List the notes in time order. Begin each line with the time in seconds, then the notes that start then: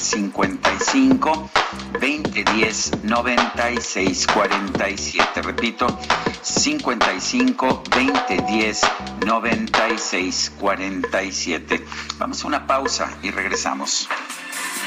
Already playing: G1
0.13 cross-stick
0.36 G1
0.43 kick, open hi-hat
0.66 D2, clap, open hi-hat
0.81 cross-stick
0.89 clap, open hi-hat
1.04 C2
1.11 kick
1.34 C2, open hi-hat
1.57 clap
1.72 C2
1.79 open hi-hat
1.95 cross-stick
2.17 C2
2.25 kick, open hi-hat
2.48 C2, clap, open hi-hat
2.63 kick, cross-stick
2.70 open hi-hat
2.86 D2
2.93 kick, closed hi-hat
3.08 closed hi-hat
3.16 D2, open hi-hat
3.39 clap
3.54 D2
3.61 open hi-hat
3.77 cross-stick, closed hi-hat
3.84 closed hi-hat
3.99 D2
4.07 kick, open hi-hat
4.22 closed hi-hat
4.29 A1, clap, open hi-hat
4.45 cross-stick, closed hi-hat
4.52 clap, open hi-hat
4.67 D2, closed hi-hat
4.75 kick, closed hi-hat
4.90 closed hi-hat
4.98 D2, open hi-hat
5.20 clap
5.35 D2
5.43 open hi-hat
5.58 cross-stick, closed hi-hat
5.66 closed hi-hat
5.81 D2
5.88 kick, open hi-hat
6.04 closed hi-hat
6.11 A1, clap, open hi-hat
6.26 kick, cross-stick, closed hi-hat
6.34 open hi-hat
6.49 G1, closed hi-hat
6.57 kick, closed hi-hat
6.72 closed hi-hat
6.79 G1, open hi-hat
7.02 clap
7.17 G1
7.25 open hi-hat
7.40 cross-stick, closed hi-hat
7.48 closed hi-hat
7.63 G1
7.70 kick, open hi-hat
7.85 closed hi-hat
7.93 D2, clap, open hi-hat
8.08 cross-stick, closed hi-hat
8.16 clap, open hi-hat
8.31 C2, closed hi-hat
8.38 kick, closed hi-hat
8.54 closed hi-hat
8.61 C2, open hi-hat
8.84 clap
8.99 C2
9.07 open hi-hat
9.22 cross-stick, closed hi-hat
9.29 closed hi-hat
9.45 C2
9.52 kick, open hi-hat
9.67 closed hi-hat
9.75 clap, open hi-hat
9.90 cross-stick, closed hi-hat
9.98 open hi-hat
10.13 closed hi-hat
10.20 D2
11.04 cross-stick
11.72 cross-stick
12.85 cross-stick
13.54 cross-stick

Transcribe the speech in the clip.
55 2010 9647. Repito, 55 2010 9647. Vamos a una pausa y regresamos.